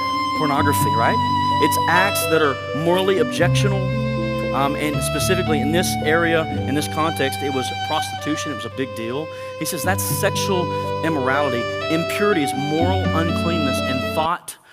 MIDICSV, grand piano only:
0, 0, Header, 1, 2, 480
1, 0, Start_track
1, 0, Key_signature, 1, "major"
1, 0, Tempo, 923077
1, 298, Time_signature, 6, 3, 24, 8
1, 1265, Tempo, 988468
1, 2225, Tempo, 1047120
1, 2705, Tempo, 1092896
1, 4625, Tempo, 985222
1, 6784, End_track
2, 0, Start_track
2, 0, Title_t, "Grand piano"
2, 0, Program_c, 0, 0
2, 0, Control_c, 0, 64, 127
2, 0, Note_on_c, 0, 42, 44
2, 0, Note_on_c, 0, 54, 32
2, 0, Note_on_c, 0, 60, 31
2, 0, Note_on_c, 0, 62, 34
2, 0, Note_on_c, 0, 72, 39
2, 0, Note_on_c, 0, 74, 33
2, 68, Note_off_c, 0, 62, 0
2, 68, Note_on_c, 0, 62, 33
2, 135, Note_off_c, 0, 72, 0
2, 182, Note_off_c, 0, 60, 0
2, 182, Note_on_c, 0, 60, 35
2, 253, Note_off_c, 0, 62, 0
2, 280, Note_off_c, 0, 42, 0
2, 299, Note_off_c, 0, 60, 0
2, 303, Note_on_c, 0, 43, 48
2, 307, Control_c, 0, 64, 0
2, 310, Note_off_c, 0, 54, 0
2, 310, Note_off_c, 0, 74, 0
2, 387, Control_c, 0, 64, 127
2, 420, Note_on_c, 0, 50, 31
2, 544, Note_on_c, 0, 59, 33
2, 612, Note_off_c, 0, 50, 0
2, 664, Note_on_c, 0, 62, 34
2, 735, Note_off_c, 0, 59, 0
2, 787, Note_on_c, 0, 74, 33
2, 856, Note_off_c, 0, 62, 0
2, 909, Note_on_c, 0, 71, 37
2, 978, Note_off_c, 0, 74, 0
2, 1031, Note_on_c, 0, 74, 37
2, 1099, Note_off_c, 0, 71, 0
2, 1153, Note_on_c, 0, 71, 37
2, 1221, Note_off_c, 0, 74, 0
2, 1274, Note_on_c, 0, 74, 37
2, 1339, Note_off_c, 0, 71, 0
2, 1387, Note_on_c, 0, 71, 36
2, 1455, Note_off_c, 0, 74, 0
2, 1506, Note_on_c, 0, 62, 33
2, 1572, Note_off_c, 0, 71, 0
2, 1621, Note_on_c, 0, 59, 36
2, 1693, Note_off_c, 0, 62, 0
2, 1719, Note_off_c, 0, 43, 0
2, 1739, Note_off_c, 0, 59, 0
2, 1741, Note_on_c, 0, 36, 43
2, 1746, Control_c, 0, 64, 0
2, 1812, Control_c, 0, 64, 127
2, 1864, Note_on_c, 0, 48, 30
2, 1988, Note_on_c, 0, 57, 33
2, 2056, Note_off_c, 0, 48, 0
2, 2109, Note_on_c, 0, 64, 31
2, 2180, Note_off_c, 0, 57, 0
2, 2236, Note_on_c, 0, 72, 34
2, 2299, Note_off_c, 0, 64, 0
2, 2353, Note_on_c, 0, 69, 30
2, 2419, Note_off_c, 0, 72, 0
2, 2445, Note_off_c, 0, 36, 0
2, 2467, Note_off_c, 0, 69, 0
2, 2467, Note_on_c, 0, 38, 38
2, 2471, Control_c, 0, 64, 0
2, 2557, Control_c, 0, 64, 127
2, 2588, Note_on_c, 0, 45, 30
2, 2710, Note_on_c, 0, 57, 26
2, 2780, Note_off_c, 0, 45, 0
2, 2831, Note_on_c, 0, 62, 28
2, 2901, Note_off_c, 0, 57, 0
2, 2952, Note_on_c, 0, 72, 31
2, 3023, Note_off_c, 0, 62, 0
2, 3074, Note_on_c, 0, 69, 31
2, 3144, Note_off_c, 0, 72, 0
2, 3169, Note_on_c, 0, 43, 32
2, 3175, Note_off_c, 0, 38, 0
2, 3176, Note_on_c, 0, 55, 27
2, 3181, Note_on_c, 0, 62, 28
2, 3187, Note_on_c, 0, 71, 25
2, 3193, Note_off_c, 0, 69, 0
2, 3199, Control_c, 0, 64, 0
2, 3268, Control_c, 0, 64, 127
2, 4599, Note_off_c, 0, 43, 0
2, 4603, Note_off_c, 0, 55, 0
2, 4605, Note_off_c, 0, 62, 0
2, 4608, Note_off_c, 0, 71, 0
2, 4629, Note_on_c, 0, 43, 37
2, 4637, Control_c, 0, 64, 0
2, 4723, Control_c, 0, 64, 127
2, 4758, Note_on_c, 0, 50, 32
2, 4874, Note_on_c, 0, 55, 30
2, 4950, Note_off_c, 0, 50, 0
2, 5003, Note_on_c, 0, 62, 36
2, 5068, Note_off_c, 0, 55, 0
2, 5118, Note_on_c, 0, 74, 35
2, 5193, Note_off_c, 0, 62, 0
2, 5244, Note_on_c, 0, 67, 34
2, 5310, Note_off_c, 0, 74, 0
2, 5363, Note_on_c, 0, 74, 36
2, 5432, Note_off_c, 0, 67, 0
2, 5481, Note_on_c, 0, 67, 38
2, 5551, Note_off_c, 0, 74, 0
2, 5598, Note_on_c, 0, 74, 34
2, 5669, Note_off_c, 0, 67, 0
2, 5719, Note_on_c, 0, 67, 35
2, 5786, Note_off_c, 0, 74, 0
2, 5834, Note_on_c, 0, 62, 34
2, 5907, Note_off_c, 0, 67, 0
2, 5957, Note_on_c, 0, 55, 36
2, 6024, Note_off_c, 0, 62, 0
2, 6052, Note_off_c, 0, 43, 0
2, 6074, Note_off_c, 0, 55, 0
2, 6076, Note_on_c, 0, 42, 45
2, 6079, Control_c, 0, 64, 0
2, 6170, Control_c, 0, 64, 127
2, 6196, Note_on_c, 0, 54, 32
2, 6315, Note_on_c, 0, 57, 39
2, 6384, Note_off_c, 0, 54, 0
2, 6433, Note_on_c, 0, 62, 37
2, 6503, Note_off_c, 0, 57, 0
2, 6552, Note_on_c, 0, 74, 38
2, 6622, Note_off_c, 0, 62, 0
2, 6670, Note_on_c, 0, 69, 39
2, 6741, Note_off_c, 0, 74, 0
2, 6784, Note_off_c, 0, 42, 0
2, 6784, Note_off_c, 0, 69, 0
2, 6784, End_track
0, 0, End_of_file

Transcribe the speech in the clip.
Pornography, right? It's acts that are morally objectionable, um, and specifically in this area, in this context, it was prostitution. It was a big deal. He says that's sexual immorality. Impurity is moral uncleanness in thought,